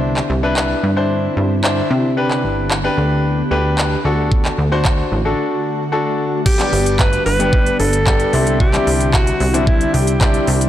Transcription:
<<
  \new Staff \with { instrumentName = "Alto saxophone" } { \time 4/4 \key g \major \tempo 4 = 112 r1 | r1 | r1 | g'4 b'8 b'4 a'4. |
g'4 fis'4 e'8 g'8 g'8. r16 | }
  \new Staff \with { instrumentName = "Grand piano" } { \time 4/4 \key g \major <d' e' c''>8 r16 <d' e' b'>8. r16 <d' e' c''>4 r16 <d' e' c''>8. r16 | <d' g' b'>4 r16 <d' g' b'>4 r16 <d' g' b'>8. r16 <d' fis' a'>8~ | <d' fis' a'>8 r16 <d' fis' c''>8. r16 <d' fis' a'>4 r16 <d' fis' a'>8. r16 | r16 <g b d' g'>4~ <g b d' g'>16 r16 <g b d' g'>4 r16 <g b d' g'>8 <g c' d' e'>8~ |
<g c' d' e'>16 <g c' d' e'>4~ <g c' d' e'>16 r16 <g c' d' e'>4 r16 <g c' d' e'>4 | }
  \new Staff \with { instrumentName = "Ambient pad" } { \time 4/4 \key g \major << { <c' e'>1 | <b g'>2.~ <b g'>8 <a fis'>8~ | <a fis'>1 | <b g'>2.~ <b g'>8 <c' e'>8~ |
<c' e'>1 | } \\ { d1~ | d1~ | d1 | d1~ |
d1 | } >> }
  \new Staff \with { instrumentName = "Analog synth bass" } { \clef bass \time 4/4 \key g \major c,8 c,4 g,4 g,4 c8~ | c8 g,,4 d,4 d,4 d,8~ | d,8 d,4 a,,8 r2 | r8 g,,4 g,,4 g,,4 c,8~ |
c,8 c,4 c,4 c,4 c,8 | }
  \new DrumStaff \with { instrumentName = "Drums" } \drummode { \time 4/4 r16 hc8. hc4 r4 hc4 | r16 hc8. hc4 r4 hc4 | bd16 hc8. <hc bd>4 r4 r4 | <cymc bd>16 <hc hh>16 hho16 hh16 <hc bd>16 hh16 hho16 hh16 bd16 hh16 hho16 hh16 <hc bd>16 hh16 hho16 hh16 |
bd16 <hc hh>16 hho16 hh16 <hc bd>16 hh16 hho16 hh16 bd16 hh16 hho16 hh16 <hc bd>16 hh16 hho16 hh16 | }
>>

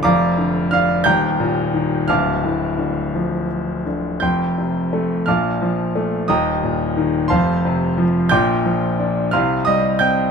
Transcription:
<<
  \new Staff \with { instrumentName = "Grand piano" } { \time 6/8 \key ees \lydian \tempo 4. = 59 <d'' f'' bes'' d'''>4 <f'' f'''>8 <g'' bes'' g'''>4. | <f'' a'' d''' f'''>2 r4 | <g'' c''' g'''>4. <f'' a'' d''' f'''>4. | <ees'' g'' bes'' ees'''>4. <c'' f'' a'' c'''>4 r8 |
<g'' c''' d''' g'''>4. <f'' c''' f'''>8 <ees'' ees'''>8 <g'' g'''>8 | }
  \new Staff \with { instrumentName = "Grand piano" } { \clef bass \time 6/8 \key ees \lydian <f,, f,>8 d8 d'8 <ees,, ees,>8 bes,8 ees8 | <d,, d,>8 a,8 d8 f4 d8 | <f,, f,>8 c8 a8 <bes,, bes,>8 f8 a8 | <ees,, ees,>8 bes,8 ees8 <f,, f,>8 c8 f8 |
<bes,, bes,>8 f8 d'8 <c, c>8 g8 c'8 | }
>>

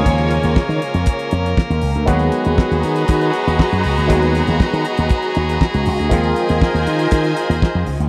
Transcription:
<<
  \new Staff \with { instrumentName = "String section" } { \time 4/4 \key aes \dorian \tempo 4 = 119 <f' des'' aes''>2.~ <f' des'' aes''>8 r8 | <ges' ees'' bes''>1~ | <ges' ees'' bes''>1 | <f' ees'' aes''>1 | }
  \new Staff \with { instrumentName = "Horn section" } { \time 4/4 \key aes \dorian <aes' bes' des''>2. r4 | <ges' aes' ces''>1~ | <ges' aes' ces''>2.~ <ges' aes' ces''>8 r8 | <ees' f' bes'>2.~ <ees' f' bes'>8 r8 | }
  \new Staff \with { instrumentName = "French horn section" } { \time 4/4 \key aes \dorian <bes des' bes'>1 | <ces' ges' aes'>1~ | <ces' ges' aes'>1 | <ees ees' c''>1 | }
  \new Staff \with { instrumentName = "Clav" } { \clef bass \time 4/4 \key aes \dorian <des f aes bes aes'>2.~ <des f aes bes aes'>8 r8 | <ees ges aes ces' ges'>1 | <ees ges aes ces' ges'>1 | <ees f aes c' f'>1 | }
  \new Staff \with { instrumentName = "Slap bass" } { \clef bass \time 4/4 \key aes \dorian ees,8. ees,16 r16 ees16 r16 f,16 r8 f,8 r16 ees,16 des,16 d,16 | ees,8 r16 ees,16 r16 ees,16 ees8 ees8 r16 ees,16 r16 ges,16 des,16 d,16 | ees,8. ees,16 r16 ees16 r16 ees,16 r8 ees,8 r16 des,16 des,16 d,16 | ees,8 r16 ees,16 r16 ees,16 ees8 ees8 r16 ees,16 r16 f,16 des,16 d,16 | }
  \new DrumStaff \with { instrumentName = "Drums" } \drummode { \time 4/4 <hh bd>16 hh16 hh16 hh16 <bd sn>16 hh16 hh16 hh16 <hh bd>16 hh16 hh16 hh16 <bd sn>16 hh16 <hho sn>16 hh16 | <hh bd>16 hh16 hh16 hh16 <bd sn>16 hh16 hh16 hh16 <hh bd>16 hh16 hh16 hh16 <bd sn>16 hh16 <hho sn>16 hh16 | <hh bd>16 hh16 hh16 hh16 <bd sn>16 hh16 hh16 hh16 <hh bd>16 hh16 hh16 hh16 <bd sn>16 hh16 <hho sn>16 hh16 | <hh bd>16 hh16 hh16 hh16 <bd sn>16 hh16 hh16 hh16 <hh bd>16 hh16 hh16 hh16 <bd sn>8 <hho sn>16 hh16 | }
>>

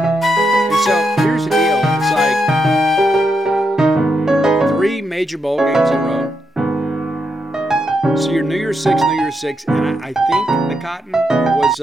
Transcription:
<<
  \new Staff \with { instrumentName = "Flute" } { \time 4/4 \key gis \minor \tempo 4 = 184 r8 b''4. cis'''8 gis''4 gis''8 | r8 g''4. gis''8 gis''4 g''8~ | g''2. r4 | r1 |
r1 | r1 | r1 | r1 |
r1 | }
  \new Staff \with { instrumentName = "Upright piano" } { \time 4/4 \key gis \minor <e e' e''>4 <gis gis' b'>8 <gis gis' b'>4 <gis gis' b'>4 <dis dis' dis''>8~ | <dis dis' dis''>8 <gis gis' b'>4 <dis dis' dis''>4 <gis gis' b'>4 <dis dis' dis''>8 | <dis dis' dis''>4 <g g' ais'>8 <g g' ais'>4 <g g' ais'>4 <dis dis' dis''>8 | r4 <cis' cis''>8 <dis' gis' b' dis''>8 <cis' cis''>4 r4 |
r4 <cis' e' gis' cis''>8 <e' b' cis'' e''>8 <cis' e' gis' cis''>4 r4 | r2. dis''8 gis''8 | g''4 r2 g''8 ais''8 | gis''4 r2 g''8 b''8 |
ais''4 r4 e''8 dis''8 g''8 ais''8 | }
  \new Staff \with { instrumentName = "Upright piano" } { \clef bass \time 4/4 \key gis \minor r1 | r1 | r1 | <gis, dis b>2 <gis, dis b>8 r4. |
r4. <cis e b>4. r4 | <gis, dis b>1 | r8 <dis g cis'>2~ <dis g cis'>8 <dis g cis'>8 r8 | r4. <gis, dis b>8 r2 |
<cis e b>8 r2 <cis e b>8 r4 | }
>>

